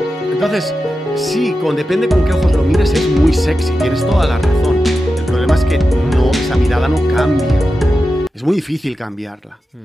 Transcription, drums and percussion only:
0, 0, Header, 1, 2, 480
1, 0, Start_track
1, 0, Key_signature, -6, "minor"
1, 0, Tempo, 422535
1, 477, Time_signature, 4, 2, 24, 8
1, 9396, End_track
2, 0, Start_track
2, 0, Title_t, "Drums"
2, 2396, Note_on_c, 9, 42, 77
2, 2397, Note_on_c, 9, 36, 119
2, 2510, Note_off_c, 9, 36, 0
2, 2510, Note_off_c, 9, 42, 0
2, 2637, Note_on_c, 9, 42, 73
2, 2751, Note_off_c, 9, 42, 0
2, 2756, Note_on_c, 9, 36, 100
2, 2870, Note_off_c, 9, 36, 0
2, 2879, Note_on_c, 9, 42, 79
2, 2993, Note_off_c, 9, 42, 0
2, 3114, Note_on_c, 9, 42, 69
2, 3117, Note_on_c, 9, 36, 101
2, 3117, Note_on_c, 9, 37, 101
2, 3228, Note_off_c, 9, 42, 0
2, 3231, Note_off_c, 9, 36, 0
2, 3231, Note_off_c, 9, 37, 0
2, 3356, Note_on_c, 9, 38, 116
2, 3358, Note_on_c, 9, 42, 89
2, 3360, Note_on_c, 9, 39, 92
2, 3470, Note_off_c, 9, 38, 0
2, 3471, Note_off_c, 9, 42, 0
2, 3474, Note_off_c, 9, 39, 0
2, 3597, Note_on_c, 9, 36, 99
2, 3710, Note_off_c, 9, 36, 0
2, 3715, Note_on_c, 9, 42, 88
2, 3829, Note_off_c, 9, 42, 0
2, 4076, Note_on_c, 9, 42, 78
2, 4190, Note_off_c, 9, 42, 0
2, 4317, Note_on_c, 9, 42, 75
2, 4430, Note_off_c, 9, 42, 0
2, 4557, Note_on_c, 9, 42, 75
2, 4671, Note_off_c, 9, 42, 0
2, 4677, Note_on_c, 9, 36, 98
2, 4790, Note_off_c, 9, 36, 0
2, 4800, Note_on_c, 9, 42, 79
2, 4914, Note_off_c, 9, 42, 0
2, 5034, Note_on_c, 9, 42, 70
2, 5037, Note_on_c, 9, 36, 100
2, 5037, Note_on_c, 9, 37, 108
2, 5148, Note_off_c, 9, 42, 0
2, 5151, Note_off_c, 9, 36, 0
2, 5151, Note_off_c, 9, 37, 0
2, 5277, Note_on_c, 9, 42, 90
2, 5391, Note_off_c, 9, 42, 0
2, 5517, Note_on_c, 9, 38, 117
2, 5521, Note_on_c, 9, 39, 94
2, 5631, Note_off_c, 9, 38, 0
2, 5635, Note_off_c, 9, 39, 0
2, 5635, Note_on_c, 9, 42, 89
2, 5749, Note_off_c, 9, 42, 0
2, 5873, Note_on_c, 9, 42, 76
2, 5987, Note_off_c, 9, 42, 0
2, 5995, Note_on_c, 9, 42, 76
2, 6108, Note_off_c, 9, 42, 0
2, 6235, Note_on_c, 9, 42, 77
2, 6236, Note_on_c, 9, 36, 115
2, 6349, Note_off_c, 9, 42, 0
2, 6350, Note_off_c, 9, 36, 0
2, 6477, Note_on_c, 9, 42, 73
2, 6591, Note_off_c, 9, 42, 0
2, 6596, Note_on_c, 9, 36, 99
2, 6709, Note_off_c, 9, 36, 0
2, 6718, Note_on_c, 9, 42, 78
2, 6832, Note_off_c, 9, 42, 0
2, 6953, Note_on_c, 9, 42, 73
2, 6956, Note_on_c, 9, 37, 104
2, 6957, Note_on_c, 9, 36, 101
2, 7067, Note_off_c, 9, 42, 0
2, 7070, Note_off_c, 9, 36, 0
2, 7070, Note_off_c, 9, 37, 0
2, 7196, Note_on_c, 9, 38, 118
2, 7197, Note_on_c, 9, 42, 90
2, 7200, Note_on_c, 9, 39, 93
2, 7310, Note_off_c, 9, 38, 0
2, 7311, Note_off_c, 9, 42, 0
2, 7314, Note_off_c, 9, 39, 0
2, 7436, Note_on_c, 9, 36, 98
2, 7550, Note_off_c, 9, 36, 0
2, 7555, Note_on_c, 9, 42, 89
2, 7669, Note_off_c, 9, 42, 0
2, 7916, Note_on_c, 9, 42, 78
2, 8030, Note_off_c, 9, 42, 0
2, 8158, Note_on_c, 9, 42, 78
2, 8271, Note_off_c, 9, 42, 0
2, 8399, Note_on_c, 9, 42, 76
2, 8513, Note_off_c, 9, 42, 0
2, 8517, Note_on_c, 9, 36, 94
2, 8631, Note_off_c, 9, 36, 0
2, 8640, Note_on_c, 9, 42, 80
2, 8754, Note_off_c, 9, 42, 0
2, 8875, Note_on_c, 9, 42, 71
2, 8878, Note_on_c, 9, 36, 99
2, 8878, Note_on_c, 9, 37, 104
2, 8988, Note_off_c, 9, 42, 0
2, 8991, Note_off_c, 9, 36, 0
2, 8991, Note_off_c, 9, 37, 0
2, 9396, End_track
0, 0, End_of_file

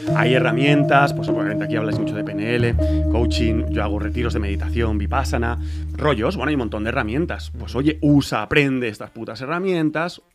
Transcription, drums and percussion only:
0, 0, Header, 1, 2, 480
1, 0, Start_track
1, 0, Tempo, 1195219
1, 516, Tempo, 1315789
1, 995, Time_signature, 4, 2, 24, 8
1, 996, Tempo, 1379310
1, 2967, End_track
2, 0, Start_track
2, 0, Title_t, "Kendang"
2, 29, Note_on_c, 9, 64, 71
2, 69, Note_off_c, 9, 64, 0
2, 270, Note_on_c, 9, 62, 25
2, 310, Note_off_c, 9, 62, 0
2, 390, Note_on_c, 9, 62, 18
2, 430, Note_off_c, 9, 62, 0
2, 513, Note_on_c, 9, 62, 16
2, 513, Note_on_c, 9, 63, 45
2, 513, Note_on_c, 9, 64, 50
2, 550, Note_off_c, 9, 62, 0
2, 550, Note_off_c, 9, 63, 0
2, 550, Note_off_c, 9, 64, 0
2, 749, Note_on_c, 9, 62, 23
2, 749, Note_on_c, 9, 63, 49
2, 749, Note_on_c, 9, 64, 59
2, 786, Note_off_c, 9, 62, 0
2, 786, Note_off_c, 9, 63, 0
2, 786, Note_off_c, 9, 64, 0
2, 870, Note_on_c, 9, 62, 19
2, 907, Note_off_c, 9, 62, 0
2, 995, Note_on_c, 9, 64, 83
2, 1029, Note_off_c, 9, 64, 0
2, 2967, End_track
0, 0, End_of_file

